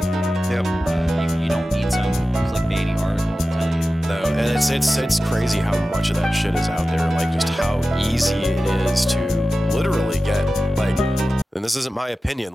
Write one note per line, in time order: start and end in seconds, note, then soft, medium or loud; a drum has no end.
0.01 0.76 F#2 loud
0.01 0.06 D#5 soft
0.01 shaker medium
0.08 0.14 D#5 soft
0.13 0.19 D#4 medium
0.13 0.19 F#4 medium
0.13 0.20 A4 medium
0.13 0.21 D#5 soft
0.22 0.30 D#4 medium
0.22 0.30 F#4 medium
0.22 0.30 B4 medium
0.22 0.27 D#5 medium
0.22 shaker medium
0.29 0.35 D#5 medium
0.35 0.53 D#4 medium
0.35 0.54 F#4 soft
0.35 0.54 C#5 medium
0.44 shaker medium
0.65 0.86 D#4 medium
0.65 0.86 F#4 medium
0.65 0.86 C#5 loud
0.65 shaker medium
0.86 1.60 E2 medium
0.86 1.19 D5 medium
0.86 shaker medium
1.08 1.33 E4 medium
1.08 1.33 G#4 medium
1.08 1.34 B4 medium
1.08 shaker medium
1.18 1.51 E5 medium
1.29 shaker medium
1.50 1.69 E4 medium
1.50 1.69 G#4 medium
1.50 1.70 D5 medium
1.50 1.69 D5 medium
1.50 shaker medium
1.71 2.45 B1 loud
1.71 1.93 D5 medium
1.71 shaker medium
1.82 1.88 E4 medium
1.82 1.88 G#4 medium
1.82 1.89 B4 medium
1.92 1.99 E4 medium
1.92 1.99 G#4 soft
1.92 1.99 B4 medium
1.92 2.32 F#5 loud
1.92 shaker medium
2.03 2.22 E4 medium
2.03 2.22 G#4 medium
2.03 2.22 B4 medium
2.13 shaker medium
2.34 2.55 E4 medium
2.34 2.55 G#4 medium
2.34 2.55 C#5 medium
2.34 2.54 E5 medium
2.34 shaker medium
2.55 3.29 A1 medium
2.55 2.63 E5 medium
2.55 shaker medium
2.64 2.71 E5 medium
2.73 3.02 E4 medium
2.73 3.02 A4 medium
2.73 2.78 E5 medium
2.73 shaker medium
2.77 3.02 C#5 medium
2.77 2.86 E5 medium
2.88 2.94 E5 medium
2.95 3.01 E5 soft
2.95 shaker loud
3.03 3.09 E5 medium
3.11 3.17 E5 soft
3.18 3.38 E4 medium
3.18 3.37 A4 medium
3.18 3.38 C#5 medium
3.18 3.24 E5 medium
3.18 shaker medium
3.26 3.32 E5 soft
3.33 3.38 E5 medium
3.39 4.13 E2 loud
3.39 3.46 E5 soft
3.39 shaker loud
3.48 3.57 E4 medium
3.48 3.57 A4 medium
3.48 3.57 C#5 medium
3.48 3.54 E5 medium
3.55 3.60 E5 medium
3.60 3.67 E4 medium
3.60 3.68 A4 medium
3.60 3.68 E5 medium
3.60 3.69 E5 medium
3.60 shaker medium
3.72 3.91 E4 medium
3.72 3.91 A4 medium
3.72 3.91 E5 medium
3.82 shaker medium
4.03 4.24 E4 medium
4.03 4.25 A4 medium
4.03 4.25 E5 medium
4.03 shaker medium
4.23 4.98 D2 medium
4.23 4.57 D5 medium
4.23 shaker medium
4.45 4.71 F#4 medium
4.45 4.71 A4 soft
4.45 4.71 D5 medium
4.45 shaker medium
4.56 4.85 F#5 medium
4.67 shaker loud
4.87 5.07 F#4 medium
4.87 5.07 A4 medium
4.87 5.07 D5 medium
4.87 4.94 E5 medium
4.87 shaker medium
4.95 5.02 E5 medium
5.03 5.11 E5 medium
5.09 5.83 A1 loud
5.09 5.18 E5 soft
5.09 shaker medium
5.20 5.26 F#4 medium
5.20 5.26 A4 medium
5.20 5.27 B4 medium
5.20 5.26 E5 medium
5.28 5.37 F#4 medium
5.28 5.37 A4 soft
5.28 5.37 D5 medium
5.28 5.34 E5 soft
5.28 shaker medium
5.35 5.42 E5 medium
5.41 5.60 F#4 medium
5.41 5.60 A4 medium
5.41 5.60 D5 medium
5.41 5.48 E5 medium
5.49 5.56 E5 medium
5.49 shaker loud
5.57 5.64 E5 medium
5.72 5.93 F#4 medium
5.72 5.94 A4 medium
5.72 5.82 D5 medium
5.72 5.94 D5 medium
5.72 shaker medium
5.93 6.67 A1 medium
5.93 6.23 E5 loud
5.93 shaker medium
6.14 6.40 E4 medium
6.14 6.40 A4 medium
6.14 6.40 C#5 medium
6.14 shaker medium
6.24 6.57 G5 loud
6.35 shaker medium
6.55 6.76 E4 medium
6.55 6.76 A4 medium
6.55 6.76 C#5 medium
6.55 6.62 F#5 medium
6.55 shaker medium
6.63 6.70 F#5 medium
6.71 6.76 F#5 medium
6.77 7.51 E2 medium
6.77 6.85 F#5 medium
6.77 shaker medium
6.86 6.94 E4 medium
6.86 6.94 A4 medium
6.86 6.94 E5 medium
6.86 6.91 F#5 medium
6.92 6.99 F#5 medium
6.98 7.05 E4 medium
6.98 7.05 A4 medium
6.98 7.05 C#5 medium
6.98 7.07 F#5 medium
6.98 shaker medium
7.08 7.29 E4 medium
7.08 7.29 A4 medium
7.08 7.29 B4 medium
7.08 7.14 F#5 medium
7.15 7.21 F#5 medium
7.15 shaker medium
7.22 7.31 F#5 medium
7.38 7.62 E4 medium
7.38 7.62 A4 medium
7.38 7.62 B4 medium
7.38 7.61 E5 medium
7.38 shaker medium
7.58 8.35 E1 medium
7.58 7.93 D5 loud
7.58 shaker medium
7.83 8.08 E4 medium
7.83 8.08 G#4 medium
7.83 8.09 B4 medium
7.83 shaker medium
7.91 8.21 E5 medium
8.03 shaker medium
8.22 8.44 E4 medium
8.22 8.44 G#4 medium
8.22 8.45 D5 medium
8.22 shaker medium
8.26 8.44 B4 medium
8.43 9.19 B1 medium
8.43 8.66 C#5 medium
8.43 shaker medium
8.57 8.63 E4 medium
8.57 8.63 G#4 medium
8.57 8.63 D5 medium
8.66 8.74 E4 medium
8.66 8.74 G#4 medium
8.66 8.88 B4 medium
8.66 8.74 B4 medium
8.66 shaker medium
8.79 8.98 E4 medium
8.79 8.98 G#4 medium
8.79 8.97 C#5 medium
8.86 8.96 D5 medium
8.86 shaker medium
9.06 9.30 E4 medium
9.06 9.30 G#4 medium
9.06 9.14 C#5 medium
9.06 9.30 C#5 medium
9.06 shaker medium
9.15 9.20 C#5 medium
9.21 9.28 C#5 medium
9.29 10.03 A1 medium
9.29 9.36 C#5 medium
9.29 shaker medium
9.37 9.43 C#5 medium
9.44 9.52 C#5 medium
9.51 9.77 E4 medium
9.51 9.77 A4 medium
9.51 9.77 C#5 medium
9.51 9.60 C#5 medium
9.51 shaker medium
9.61 9.68 C#5 medium
9.69 9.75 C#5 medium
9.69 shaker loud
9.76 9.83 C#5 soft
9.84 9.90 C#5 medium
9.91 10.12 E4 medium
9.91 10.12 A4 soft
9.91 10.12 B4 medium
9.91 9.98 C#5 soft
9.91 shaker medium
9.99 10.05 C#5 medium
10.12 10.51 G1 loud
10.12 10.20 C#5 soft
10.12 shaker medium
10.22 10.31 G4 medium
10.22 10.31 B4 medium
10.22 10.28 C#5 soft
10.22 10.31 D5 medium
10.29 10.34 C#5 medium
10.34 10.42 G4 medium
10.34 10.42 B4 medium
10.34 10.42 C#5 soft
10.34 10.42 D5 medium
10.34 shaker medium
10.43 10.65 B4 medium
10.43 10.49 C#5 medium
10.43 10.65 D5 medium
10.48 10.65 G4 medium
10.48 10.56 C#5 soft
10.55 10.75 G1 medium
10.55 10.66 C#5 medium
10.55 shaker medium
10.76 10.96 B1 medium
10.76 10.98 G4 medium
10.76 10.98 B4 medium
10.76 10.98 F5 medium
10.76 shaker medium
10.97 11.42 C2 loud
10.97 11.42 G4 medium
10.97 11.42 D#5 medium
10.97 shaker medium
11.17 11.25 D#4 medium
11.17 11.25 G4 medium
11.17 11.26 C5 medium
11.17 shaker loud
11.30 11.42 D#4 medium
11.30 11.42 G4 medium
11.30 11.42 D#5 medium
11.38 shaker medium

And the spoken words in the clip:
think. Yep. Uh, you you don't need some clickbaity article to tell you. No, You and it's it's it's crazy how much of that shit is out there. Like just how easy it is to literally get like, and this isn't my opinion.